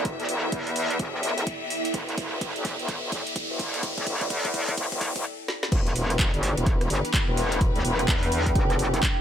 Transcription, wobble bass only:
Already playing: E1
0.20 D2
0.29 E1
0.52 E2
0.99 F#1
1.94 E1
2.18 E1
2.56 G1
2.79 E1
3.12 G1
3.50 E1
3.98 D2
4.07 E1
4.30 E2
4.78 E1
4.92 E1
5.16 E1
5.72 E1
5.96 E1
6.34 G1
6.57 E1
6.90 G1
7.28 E1
7.75 D2
7.85 E1
8.08 E2
8.55 F#1

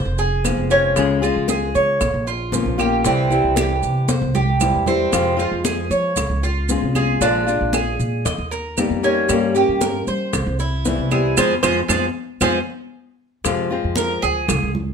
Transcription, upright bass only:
0.05 F1
0.58 F1
0.97 C#2
1.36 C#2
1.75 C#3
2.01 A#1
2.14 A#1
2.66 A#1
3.06 C2
3.44 C2
3.83 C3
4.22 C2
4.74 E2
5.13 F2
5.52 F2
5.90 F3
6.16 C#2
6.30 C#2
6.82 C2
7.21 A#1
7.61 A#1
7.99 A#2
8.26 D#2
8.38 D#2
8.90 F2
9.29 G2
9.68 G2
10.07 G3
10.33 C2
10.46 C2
10.98 C2
11.37 F2
11.63 F2
11.89 F2
12.41 F2
13.45 F2
13.84 F2
14.23 D2
14.50 C#2
14.63 C#2

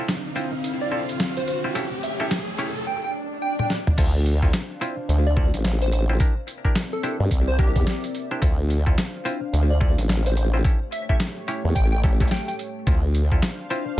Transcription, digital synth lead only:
0.81 D5
0.92 D5
1.37 C5
1.48 C5
2.03 E5
2.21 E5
2.87 G5
3.04 G5
3.42 G5
3.59 G5
5.27 D5
5.38 D5
5.82 C5
5.92 C5
6.93 A4
7.48 C5
7.59 G4
9.70 D5
9.81 D5
10.27 C5
10.36 C5
10.92 E5
11.09 E5
11.75 G5
11.92 G5
12.31 G5
12.48 G5

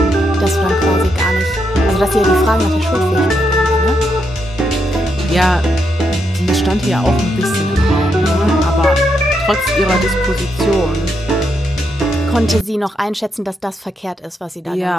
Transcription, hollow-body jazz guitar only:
0.00 G3 D4 E4
0.81 E3 B3 D4 G4
1.76 G3 C#4 E4
2.24 D3 F#3 C#4 E4
3.17 D3 F#3 C#4 E4
4.59 D3 G#3 C4 F#4
4.94 G#3 B3 E4
5.64 G#3 B3 E4
6.00 G#3 B3 E4
6.48 E3 G3 D4 F#4
7.06 G3 C#4 F4
7.89 D3 F#3 C#4 E4
8.47 D3 F#3 C#4 E4
10.59 F#3 C#4 E4 A4
11.29 F#3 C#4 E4 A4
12.00 E3 D4 G#4 C#5

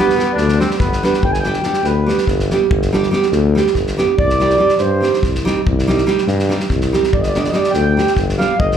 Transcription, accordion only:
Already playing: B4
0.33 D5
0.59 C5
0.79 B4
1.05 B4
1.24 G5
1.32 G#5
1.40 G5
1.85 B4
4.19 D5
4.79 C5
7.13 D5
7.21 D#5
7.28 D5
7.36 D#5
7.42 D5
7.49 D#5
7.55 D5
7.70 G5
8.38 F5
8.59 D#5

